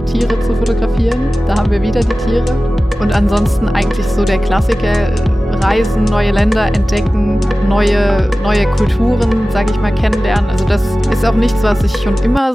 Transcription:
0.00 7.05 E1 medium
0.00 0.15 F#3 medium
0.00 0.17 G#3 medium
0.00 0.18 B3 medium
0.00 0.18 E4 medium
0.00 7.02 E4 medium
0.00 7.02 G#4 medium
0.00 3.42 B4 medium
0.00 12.37 C#5 medium
0.00 7.02 F#5 medium
0.17 1.61 F#3 medium
0.17 1.63 G#3 medium
0.17 closed hi-hat medium
0.22 1.64 B3 medium
0.22 1.65 E4 loud
0.30 cross-stick loud
0.66 closed hi-hat medium
0.97 kick medium
1.12 cross-stick loud
1.12 closed hi-hat medium
1.33 closed hi-hat soft
1.56 closed hi-hat medium
1.63 1.97 F#3 medium
1.63 1.98 G#3 medium
1.63 1.99 B3 medium
1.63 1.99 E4 medium
1.63 kick loud
1.98 3.42 F#3 medium
1.98 3.43 G#3 medium
1.98 kick medium
1.98 closed hi-hat medium
2.03 3.45 B3 medium
2.03 3.46 E4 loud
2.10 cross-stick loud
2.47 closed hi-hat medium
2.78 kick loud
2.92 cross-stick loud
2.92 closed hi-hat medium
3.14 kick loud
3.14 closed hi-hat soft
3.37 closed hi-hat medium
3.44 3.77 F#3 medium
3.44 3.78 G#3 medium
3.44 3.79 B3 medium
3.44 3.80 E4 medium
3.44 7.03 C#5 medium
3.44 kick loud
3.78 5.22 F#3 medium
3.78 5.24 G#3 medium
3.78 closed hi-hat medium
3.83 5.25 B3 medium
3.83 5.26 E4 loud
3.91 cross-stick loud
4.27 closed hi-hat medium
4.58 kick loud
4.72 cross-stick loud
4.72 closed hi-hat medium
4.95 closed hi-hat soft
5.17 closed hi-hat medium
5.24 5.57 F#3 medium
5.24 5.59 G#3 medium
5.24 5.59 B3 medium
5.24 kick loud
5.28 5.60 E4 medium
5.59 7.02 F#3 medium
5.59 7.04 G#3 medium
5.59 kick medium
5.59 closed hi-hat medium
5.64 7.05 B3 medium
5.64 7.07 E4 loud
5.71 cross-stick loud
5.84 closed hi-hat soft
6.07 closed hi-hat medium
6.38 kick loud
6.38 closed hi-hat soft
6.52 cross-stick loud
6.52 closed hi-hat medium
6.75 kick loud
6.75 closed hi-hat soft
6.97 closed hi-hat medium
7.04 12.37 F#1 medium
7.04 7.37 F#3 medium
7.04 7.39 A3 medium
7.04 7.40 C#4 medium
7.04 12.37 F#4 medium
7.04 12.37 A4 medium
7.04 12.37 C#5 medium
7.04 12.37 A5 medium
7.04 kick loud
7.08 7.40 F#4 medium
7.39 8.83 F#3 medium
7.39 8.84 A3 medium
7.39 closed hi-hat soft
7.44 8.86 C#4 medium
7.44 8.87 F#4 loud
7.51 cross-stick loud
7.87 closed hi-hat medium
8.10 cross-stick soft
8.19 kick medium
8.32 cross-stick loud
8.32 closed hi-hat medium
8.55 closed hi-hat soft
8.64 8.73 B4 medium
8.78 8.84 B4 medium
8.78 closed hi-hat soft
8.85 9.17 F#3 medium
8.85 9.20 A3 medium
8.85 9.20 C#4 medium
8.85 9.21 F#4 medium
8.85 kick loud
9.19 10.63 F#3 medium
9.19 10.65 A3 medium
9.19 closed hi-hat soft
9.23 10.66 C#4 medium
9.23 kick medium
9.27 10.67 F#4 loud
9.31 cross-stick loud
9.68 cross-stick medium
9.68 closed hi-hat soft
9.99 kick medium
10.13 cross-stick loud
10.13 closed hi-hat medium
10.36 kick medium
10.36 cross-stick medium
10.36 closed hi-hat soft
10.58 closed hi-hat medium
10.66 10.98 F#3 medium
10.66 11.01 A3 medium
10.66 11.01 C#4 medium
10.66 kick loud
10.70 11.02 F#4 medium
11.00 12.37 F#3 loud
11.00 12.37 A3 medium
11.00 closed hi-hat medium
11.05 12.37 C#4 medium
11.05 12.37 F#4 loud
11.12 cross-stick loud
11.49 closed hi-hat medium
11.72 cross-stick medium
11.80 kick medium
11.94 cross-stick loud
11.94 closed hi-hat medium
12.17 closed hi-hat soft

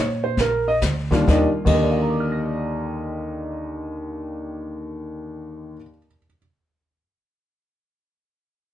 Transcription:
0.00 0.36 A#2 medium
0.00 0.23 C#5 medium
0.24 0.38 C5 medium
0.37 0.81 A#1 medium
0.37 0.67 A#4 medium
0.37 brush sweep medium
0.37 kick soft
0.37 snare soft
0.68 0.77 D#5 medium
0.81 1.27 D2 medium
0.81 kick soft
0.81 snare medium
0.81 hi-hat pedal medium
1.11 1.26 D#2 medium
1.11 1.72 G3 soft
1.11 1.71 A#3 soft
1.11 1.28 D4 soft
1.11 1.72 F4 medium
1.11 kick soft
1.11 snare soft
1.27 1.45 D#2 medium
1.27 1.46 D#2 medium
1.27 1.46 D#3 medium
1.27 1.47 D4 medium
1.27 1.48 G4 medium
1.27 1.45 D#5 medium
1.27 kick soft
1.27 snare medium
1.65 5.75 D#2 medium
1.65 5.72 D#2 medium
1.65 5.77 D3 medium
1.65 5.76 D#3 medium
1.65 5.78 G4 medium
1.65 5.73 D#5 medium
1.65 kick soft
1.65 crash medium
1.75 5.81 A#4 soft
1.83 5.89 D5 soft
1.91 5.97 F5 soft
2.00 6.06 A#5 soft
2.10 6.16 D6 soft
2.20 6.26 F6 soft
2.32 6.38 A#6 soft

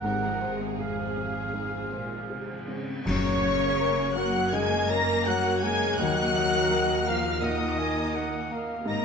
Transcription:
0.00 2.86 G#1 medium
0.00 0.72 G#2 medium
0.00 3.09 G#2 medium
0.00 2.69 C3 medium
0.00 0.40 C4 medium
0.00 0.60 G#4 medium
0.00 2.69 C5 medium
0.00 0.52 F#5 medium
0.00 0.78 F#5 medium
0.00 1.16 G#5 medium
0.04 1.51 G#2 medium
0.04 0.22 C3 medium
0.04 2.82 G#4 medium
0.04 0.79 A#4 medium
0.23 0.42 F3 medium
0.23 2.67 G#3 soft
0.41 0.61 G#3 medium
0.41 2.48 C4 medium
0.41 1.02 C5 medium
0.61 0.80 C4 medium
0.61 0.98 G#4 soft
0.79 1.89 F2 medium
0.79 0.99 G#3 medium
0.79 1.40 G#4 soft
0.79 2.69 G#4 medium
0.79 2.65 G#4 medium
0.79 2.10 C5 medium
0.79 2.68 F5 medium
0.79 2.64 F5 medium
0.99 1.18 F3 medium
0.99 2.29 G#4 medium
1.16 1.37 C3 medium
1.16 1.77 C4 soft
1.16 1.54 G#5 medium
1.37 1.56 F3 medium
1.37 1.73 C6 medium
1.54 3.01 G#2 soft
1.54 1.73 G#3 medium
1.54 1.92 G#5 medium
1.74 1.94 C4 medium
1.74 3.09 C6 medium
1.92 2.31 A#2 medium
1.92 2.12 G#3 medium
1.92 2.53 C5 medium
1.92 3.09 G#5 medium
2.11 2.31 F3 medium
2.11 3.09 C5 medium
2.30 2.69 C3 medium
2.30 2.50 C3 medium
2.30 2.91 G#4 medium
2.30 3.09 G#4 medium
2.49 2.69 F3 medium
2.49 2.86 C4 soft
2.67 3.05 C#3 medium
2.67 3.09 G#3 soft
2.67 2.88 G#3 medium
2.67 3.06 C4 soft
2.87 3.09 C4 soft
2.87 3.07 C4 medium
3.05 5.94 F#2 medium
3.05 4.13 F#2 loud
3.05 6.01 F#2 medium
3.05 4.49 F#2 medium
3.05 4.13 C#3 loud
3.05 8.84 A#3 medium
3.05 4.13 C#4 loud
3.05 8.84 A#4 medium
3.05 4.13 C#5 loud
3.05 4.18 C#5 loud
3.05 4.13 C#5 loud
3.05 4.13 C#6 loud
3.05 concert bass drum medium
3.05 crash medium
3.25 4.71 A#3 medium
3.42 4.02 C#5 medium
3.61 5.08 A#4 medium
3.80 4.39 A#4 medium
3.80 4.16 A#5 medium
3.99 5.44 C#6 medium
4.16 4.53 F#3 medium
4.16 4.75 A#3 medium
4.16 4.53 F#4 medium
4.16 4.56 F#5 medium
4.16 4.53 F#5 medium
4.16 4.54 F#5 loud
4.16 5.25 A#5 medium
4.16 4.54 F#6 loud
4.35 4.89 C#5 medium
4.53 5.11 C#3 medium
4.53 6.02 C#3 medium
4.53 4.89 G#3 medium
4.53 4.90 G#4 loud
4.53 5.28 D#5 loud
4.53 4.90 G#5 loud
4.53 4.90 G#5 medium
4.53 4.91 G#5 loud
4.53 4.90 G#6 loud
4.72 6.17 A#3 medium
4.89 5.26 A#3 medium
4.89 5.26 A#4 loud
4.89 5.47 C#5 medium
4.89 5.81 C#5 medium
4.89 5.27 A#5 medium
4.89 5.26 A#5 medium
4.89 5.26 A#5 loud
4.89 5.26 A#6 loud
5.26 5.62 F#3 medium
5.26 5.62 F#4 medium
5.26 5.84 A#4 medium
5.26 5.99 C#5 medium
5.26 5.65 F#5 loud
5.26 5.62 F#5 loud
5.26 5.62 F#5 medium
5.26 5.62 A#5 medium
5.26 5.62 F#6 loud
5.45 6.02 C#6 medium
5.63 5.98 G#3 medium
5.63 5.99 A#3 medium
5.63 5.99 G#4 medium
5.63 5.97 G#5 medium
5.63 5.98 G#5 medium
5.63 5.99 G#5 loud
5.63 6.70 A#5 medium
5.63 5.98 G#6 loud
5.82 6.02 C#5 medium
5.98 8.87 D#2 medium
5.98 7.39 D#2 medium
5.98 8.91 D#3 medium
5.98 7.07 F#3 loud
5.98 7.04 F#4 loud
5.98 6.70 D#5 medium
5.98 7.08 F#5 medium
5.98 7.07 F#5 loud
5.98 7.05 F#5 loud
5.98 7.07 F#6 loud
6.18 7.60 A#3 medium
6.36 7.24 D#5 medium
6.36 6.93 D#5 medium
6.54 7.96 A#4 medium
6.71 7.28 A#4 medium
6.71 7.11 D#5 medium
6.71 7.06 A#5 medium
6.90 8.33 D#6 medium
7.07 7.43 F3 medium
7.07 7.64 A#3 medium
7.07 7.43 F4 medium
7.07 7.44 F5 medium
7.07 7.43 F5 medium
7.07 7.44 F5 medium
7.07 8.14 A#5 medium
7.07 7.43 F6 loud
7.25 7.78 D#5 medium
7.42 8.00 A#2 medium
7.42 8.51 D#3 medium
7.42 9.04 D#4 medium
7.42 8.52 D#4 medium
7.42 8.51 D#5 medium
7.42 8.52 D#5 medium
7.42 7.80 F#5 medium
7.42 8.51 D#6 loud
7.61 9.04 A#3 medium
7.79 8.37 D#5 medium
7.79 8.17 G#5 medium
7.97 9.04 A#4 medium
8.14 8.72 A#4 medium
8.14 8.54 F#5 medium
8.14 8.50 A#5 medium
8.34 9.04 D#6 medium
8.50 8.87 A#3 medium
8.50 8.89 F5 medium
8.50 9.04 A#5 medium
8.70 9.04 D#5 medium
8.86 9.04 G#1 medium
8.86 9.04 G#2 medium
8.86 9.04 C3 medium
8.86 9.04 A#3 medium
8.86 9.04 A#4 loud
8.86 9.04 A#4 medium
8.86 9.04 D#5 medium
8.86 9.04 A#5 loud
8.86 9.04 A#6 loud

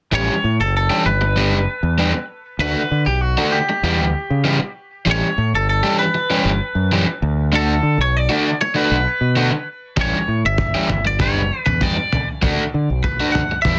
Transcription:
0.12 0.27 A1 medium
0.12 0.33 E3 medium
0.12 0.33 G3 medium
0.12 0.33 C#4 medium
0.12 0.33 G4 medium
0.12 0.60 C#5 medium
0.44 0.59 A2 medium
0.60 0.89 F#1 medium
0.60 0.75 A4 medium
0.77 1.05 A4 medium
0.90 1.06 E3 medium
0.90 1.06 G3 medium
0.90 1.06 C#4 medium
0.90 1.05 G4 medium
1.06 1.51 G1 medium
1.06 2.25 B4 medium
1.21 muted overdriven electric guitar stroke soft
1.36 1.56 G3 medium
1.36 1.57 B3 medium
1.36 1.57 D4 medium
1.36 1.57 G4 medium
1.51 1.66 F#1 medium
1.83 2.12 E2 medium
1.98 2.13 G3 medium
1.98 2.13 B3 medium
1.98 2.13 D4 medium
1.98 2.13 G4 medium
2.14 muted overdriven electric guitar stroke soft
2.59 2.74 D2 medium
2.59 2.80 D3 medium
2.59 2.80 A3 medium
2.59 2.80 D4 medium
2.59 2.81 F#4 medium
2.59 3.03 B4 medium
2.91 3.05 D3 medium
3.06 3.35 B1 medium
3.06 3.21 G4 medium
3.21 3.52 F#4 medium
3.37 3.57 D3 medium
3.37 3.57 A3 medium
3.37 3.57 D4 medium
3.37 3.57 F#4 medium
3.52 4.71 G4 medium
3.69 muted overdriven electric guitar stroke soft
3.83 4.00 E2 medium
3.83 4.03 E3 medium
3.83 4.03 G3 medium
3.83 4.03 B3 medium
3.83 4.04 G4 medium
4.00 4.14 D2 medium
4.30 4.59 C#3 medium
4.44 4.59 E3 medium
4.44 4.59 G3 medium
4.44 4.58 B3 medium
4.44 4.59 G4 medium
4.60 muted overdriven electric guitar stroke soft
5.05 5.21 A1 medium
5.05 5.26 E3 medium
5.05 5.26 G3 medium
5.05 5.26 C#4 medium
5.05 5.26 G4 medium
5.11 5.55 C#5 loud
5.38 5.52 A2 medium
5.53 5.82 G1 medium
5.53 5.68 A4 medium
5.69 5.98 A4 medium
5.83 6.04 E3 medium
5.83 6.03 G3 medium
5.83 6.04 C#4 medium
5.83 6.03 G4 medium
5.99 7.18 B4 medium
6.14 muted overdriven electric guitar stroke soft
6.30 6.50 E3 medium
6.30 6.50 G3 medium
6.30 6.50 C#4 medium
6.30 6.50 G4 medium
6.45 6.59 G1 medium
6.75 7.04 F#2 medium
6.92 7.07 E3 medium
6.92 7.06 G3 medium
6.92 7.06 C#4 medium
6.92 7.05 G4 medium
7.06 muted overdriven electric guitar stroke soft
7.22 7.80 D2 medium
7.52 7.72 D3 medium
7.52 7.72 A3 medium
7.52 7.73 D4 medium
7.52 7.73 F#4 medium
7.52 8.01 A4 medium
7.83 7.97 D3 medium
7.98 8.27 B1 medium
7.98 8.17 C#5 medium
8.17 8.61 D5 medium
8.29 8.50 D3 medium
8.29 8.50 A3 medium
8.29 8.49 D4 medium
8.29 8.49 F#4 medium
8.61 8.76 C#5 medium
8.61 muted overdriven electric guitar stroke soft
8.74 8.95 D3 medium
8.74 8.95 A3 medium
8.74 8.95 D4 medium
8.74 8.95 F#4 medium
8.74 9.67 B4 medium
8.91 9.05 B1 medium
9.21 9.50 B2 medium
9.36 9.51 D3 medium
9.36 9.51 A3 medium
9.36 9.51 D4 medium
9.36 9.51 F#4 medium
9.52 muted overdriven electric guitar stroke soft
9.97 10.12 A1 medium
9.97 10.17 E3 medium
9.97 10.17 G3 medium
9.97 10.17 C#4 medium
9.97 10.18 G4 medium
9.97 kick loud
9.97 floor tom medium
10.01 10.45 C#5 medium
10.28 10.43 A2 medium
10.45 10.73 G1 medium
10.45 11.06 E5 medium
10.58 kick loud
10.58 floor tom medium
10.58 mid tom medium
10.74 10.90 E3 medium
10.74 10.90 G3 medium
10.74 10.90 C#4 medium
10.74 10.90 G4 medium
10.89 11.35 G1 medium
10.89 floor tom medium
10.89 mid tom medium
11.05 11.20 D5 medium
11.05 muted overdriven electric guitar stroke soft
11.19 11.40 G3 medium
11.19 11.40 B3 medium
11.19 11.40 D4 medium
11.19 11.41 G4 medium
11.19 11.65 C#5 medium
11.19 kick loud
11.19 floor tom medium
11.35 11.50 F#1 medium
11.66 11.95 E2 medium
11.66 11.82 B4 medium
11.66 floor tom medium
11.81 11.96 G3 medium
11.81 11.96 B3 medium
11.81 11.96 D4 medium
11.81 11.95 G4 medium
11.81 12.28 D5 medium
11.81 kick loud
11.81 mid tom medium
11.96 muted overdriven electric guitar stroke soft
12.13 floor tom medium
12.42 12.57 D2 medium
12.42 12.62 D3 medium
12.42 12.62 A3 medium
12.42 12.63 D4 medium
12.42 12.63 F#4 medium
12.42 kick loud
12.42 floor tom medium
12.74 12.88 D3 medium
12.90 13.18 B1 medium
13.04 13.32 B4 medium
13.04 kick loud
13.04 floor tom medium
13.04 mid tom medium
13.20 13.40 D3 medium
13.20 13.40 A3 medium
13.20 13.40 D4 medium
13.20 13.39 F#4 medium
13.32 13.61 F#5 medium
13.32 floor tom medium
13.32 mid tom medium
13.51 muted overdriven electric guitar stroke soft
13.62 13.79 E2 medium
13.62 13.79 E3 medium
13.62 13.79 G3 medium
13.62 13.79 E5 medium
13.62 kick loud
13.62 floor tom medium
13.66 13.79 B3 medium
13.66 13.79 E4 loud

